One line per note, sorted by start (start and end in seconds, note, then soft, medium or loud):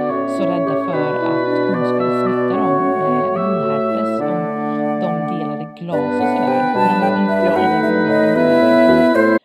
0.00 0.13 D3 soft
0.00 0.12 B3 soft
0.00 0.12 D5 soft
0.00 0.12 F#5 soft
0.10 0.93 A2 soft
0.10 0.92 C#4 medium
0.10 0.23 F#4 soft
0.10 0.94 C#5 soft
0.10 0.92 E5 soft
0.38 0.50 E4 soft
0.66 0.78 G4 medium
0.92 2.50 B2 soft
0.92 1.05 D4 medium
0.92 1.72 F#4 medium
0.92 1.76 B4 medium
0.92 2.50 D5 medium
1.20 1.46 E4 medium
1.47 1.75 D4 medium
1.73 2.54 B3 medium
1.73 3.37 F#4 medium
1.73 1.99 D5 medium
2.00 2.28 E5 medium
2.26 2.53 D5 medium
2.53 4.21 A2 medium
2.53 2.80 C#4 medium
2.53 3.38 C#5 medium
2.53 3.37 F#5 medium
2.80 2.93 C#4 medium
3.07 3.20 B3 medium
3.35 4.18 A3 medium
3.35 3.65 G4 soft
3.35 4.20 E5 soft
3.63 3.93 F#4 soft
3.91 4.19 E4 soft
4.20 5.63 D3 soft
4.20 5.61 A3 soft
4.20 5.60 D4 soft
4.20 5.61 D5 soft
4.20 5.61 F#5 soft
5.92 6.18 G2 medium
5.92 6.76 B3 medium
5.92 6.71 D4 medium
5.92 7.52 B4 medium
5.92 5.98 D5 medium
6.19 6.46 A2 medium
6.19 6.49 F#5 medium
6.47 6.59 C3 medium
6.47 6.75 G5 medium
6.75 6.87 B2 medium
6.75 7.55 G3 medium
6.75 7.57 D4 medium
6.75 7.01 A5 loud
7.02 7.14 A2 medium
7.02 7.08 G5 medium
7.28 7.55 G2 medium
7.28 7.57 E5 medium
7.55 7.67 F#2 medium
7.55 8.37 A3 medium
7.55 8.37 D#4 medium
7.55 8.34 B4 medium
7.55 7.82 F#5 medium
7.82 8.08 G2 medium
7.82 7.89 E5 medium
8.09 8.35 A2 medium
8.09 8.38 D#5 medium
8.35 8.61 G2 medium
8.35 9.14 B3 medium
8.35 9.15 E4 medium
8.35 9.14 B4 medium
8.35 9.17 E5 loud
8.62 8.88 A2 medium
8.89 9.01 F#2 medium
9.15 9.38 A2 medium
9.15 9.38 A3 medium
9.15 9.38 E4 medium
9.15 9.38 C5 loud
9.15 9.38 C5 medium